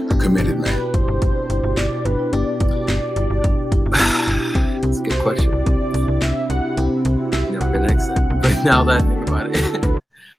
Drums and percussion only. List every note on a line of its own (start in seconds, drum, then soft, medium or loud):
0.11 kick loud
0.11 closed hi-hat medium
0.38 closed hi-hat medium
0.66 snare loud
0.66 closed hi-hat medium
0.94 kick medium
0.94 closed hi-hat medium
1.22 kick loud
1.22 closed hi-hat medium
1.50 closed hi-hat medium
1.77 snare loud
1.77 closed hi-hat medium
2.05 closed hi-hat medium
2.33 closed hi-hat medium
2.60 kick loud
2.60 closed hi-hat medium
2.88 snare loud
2.88 closed hi-hat medium
3.16 closed hi-hat medium
3.44 kick medium
3.44 closed hi-hat medium
3.72 kick medium
3.72 closed hi-hat medium
3.99 snare loud
3.99 closed hi-hat medium
4.28 closed hi-hat medium
4.55 kick loud
4.55 closed hi-hat medium
4.83 closed hi-hat medium
5.11 snare loud
5.11 closed hi-hat medium
5.39 kick medium
5.39 closed hi-hat medium
5.66 kick medium
5.66 closed hi-hat medium
5.94 closed hi-hat medium
6.22 snare loud
6.22 closed hi-hat medium
6.50 closed hi-hat medium
6.77 closed hi-hat medium
7.05 closed hi-hat medium
7.33 snare loud
7.33 closed hi-hat medium
7.61 closed hi-hat medium
7.89 kick loud
7.89 closed hi-hat medium
8.16 kick medium
8.16 closed hi-hat medium
8.44 snare loud
8.44 closed hi-hat medium
8.72 closed hi-hat medium
8.99 kick loud
8.99 closed hi-hat medium
9.27 closed hi-hat medium
9.55 snare loud
9.55 closed hi-hat medium
9.83 kick medium
9.83 closed hi-hat medium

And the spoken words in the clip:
a committed man? It's a good question. Never been asked that, but now that I think about it,